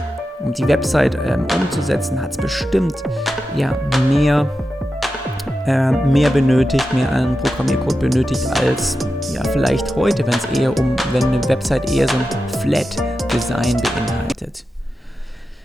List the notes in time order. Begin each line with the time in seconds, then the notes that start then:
Already playing: D2 F5
0.18 D5
0.61 D2 D3 C4 F4 D5
0.84 D2 C5
1.06 D2
1.18 D5
1.28 D2
1.38 D3 C4 F4 D5 E5
1.50 F5, clap
1.62 cross-stick
1.71 F2 D3 C4 F4 D5
1.94 F2 D5
2.39 A1 C#5
2.61 A1 A#4
2.94 C#5
3.05 A2
3.16 D5
3.27 E5, clap
3.38 cross-stick
3.71 A1 C#5
3.93 clap
4.15 G1 D5
4.37 G2 C5
4.59 G1
4.70 D5
4.81 G1
4.92 E5
5.03 F5, clap
5.14 cross-stick
5.25 G2
5.47 G2 E5
5.90 A#1 A#3 A#4 D5 F5
6.14 A#1 C5
6.23 A#3 A#4 D5 F5, clap
6.48 D5
6.58 A#1
6.69 E5
6.80 F5, clap
6.91 cross-stick
7.00 D2 A#3 A#4 D5 G5
7.24 A#1 D5
7.46 clap
7.67 D2 D3 C4 F4 D5, closed hi-hat
7.90 D2 C5, closed hi-hat
8.12 D2, closed hi-hat
8.23 D5
8.34 D2, open hi-hat
8.44 D3 C4 F4 D5 E5
8.56 F5, clap, closed hi-hat
8.67 cross-stick
8.77 F2 D3 C4 F4 D5, closed hi-hat
9.00 F2 D5, closed hi-hat
9.22 open hi-hat
9.43 A1 A3 A4 C#5 E5, closed hi-hat
9.67 A1 A#4, closed hi-hat
9.76 A3 A4 C#5 G5
9.89 closed hi-hat
10.00 C#5
10.11 A2, closed hi-hat
10.22 D5
10.33 E5, clap, closed hi-hat
10.44 cross-stick
10.53 A3 A4 C#5 E5, closed hi-hat
10.77 A1 C#5, closed hi-hat
10.99 clap
11.19 G1 G3 G4 A#4 D5, closed hi-hat
11.43 G2 C5, closed hi-hat
11.65 G1, closed hi-hat
11.76 D5
11.87 G1, open hi-hat
11.97 G3 G4 A#4 D5 E5
12.09 F5, clap, closed hi-hat
12.20 cross-stick
12.30 G2 G3 G4 A#4 D5, closed hi-hat
12.53 G2 E5, closed hi-hat
12.75 open hi-hat
12.96 A#1 A#3 A#4 D5 F5, closed hi-hat
13.19 A#1 C5, closed hi-hat
13.29 A#3 A#4 D5 F5, clap
13.42 closed hi-hat
13.54 D5
13.64 A#1, closed hi-hat, open hi-hat
13.71 E5, closed hi-hat
13.78 closed hi-hat
13.86 F5, clap, closed hi-hat
13.97 cross-stick
14.06 D2 A#3 A#4 D5 G5, closed hi-hat